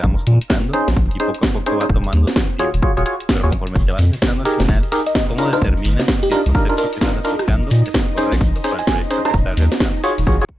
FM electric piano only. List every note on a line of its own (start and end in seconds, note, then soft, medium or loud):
5.07 5.12 D#5 medium
5.53 5.64 C5 medium
6.23 6.28 G4 medium
6.32 6.41 G4 medium
6.78 7.44 A#4 medium
8.79 8.84 G#5 medium
8.87 8.97 G#5 medium
9.25 9.36 A#5 medium